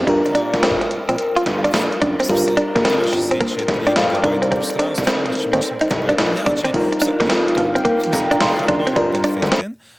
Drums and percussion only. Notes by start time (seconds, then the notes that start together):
0.07 kick, closed hi-hat
0.26 closed hi-hat
0.35 closed hi-hat
0.54 kick, snare, closed hi-hat
0.63 snare, closed hi-hat
0.81 closed hi-hat
0.91 closed hi-hat
1.09 closed hi-hat
1.18 closed hi-hat
1.37 closed hi-hat
1.46 kick, snare, closed hi-hat
1.65 closed hi-hat
1.74 snare, closed hi-hat
1.92 closed hi-hat
2.02 kick, closed hi-hat
2.20 closed hi-hat
2.29 kick, closed hi-hat
2.48 closed hi-hat
2.57 closed hi-hat
2.76 kick, snare, closed hi-hat
2.85 snare, closed hi-hat
3.04 closed hi-hat
3.13 closed hi-hat
3.31 closed hi-hat
3.41 kick, closed hi-hat
3.59 closed hi-hat
3.68 kick, snare, closed hi-hat
3.87 closed hi-hat
3.96 snare, closed hi-hat
4.15 closed hi-hat
4.24 kick, closed hi-hat
4.43 closed hi-hat
4.52 kick, closed hi-hat
4.70 closed hi-hat
4.79 closed hi-hat
4.98 kick, snare, closed hi-hat
5.07 snare, closed hi-hat
5.26 closed hi-hat
5.35 closed hi-hat
5.53 closed hi-hat
5.63 closed hi-hat
5.81 closed hi-hat
5.91 kick, snare, closed hi-hat
6.09 closed hi-hat
6.18 snare, closed hi-hat
6.37 closed hi-hat
6.46 kick, closed hi-hat
6.65 closed hi-hat
6.74 kick, closed hi-hat
6.93 closed hi-hat
7.02 closed hi-hat
7.20 kick, snare, closed hi-hat
7.30 snare, closed hi-hat
7.48 closed hi-hat
7.58 closed hi-hat
7.76 closed hi-hat
7.85 kick, closed hi-hat
8.04 closed hi-hat
8.13 kick, snare, closed hi-hat
8.31 closed hi-hat
8.41 snare, closed hi-hat
8.59 closed hi-hat
8.68 kick, closed hi-hat
8.87 closed hi-hat
8.96 kick, closed hi-hat
9.15 closed hi-hat
9.24 closed hi-hat
9.42 kick, snare, closed hi-hat
9.52 snare, closed hi-hat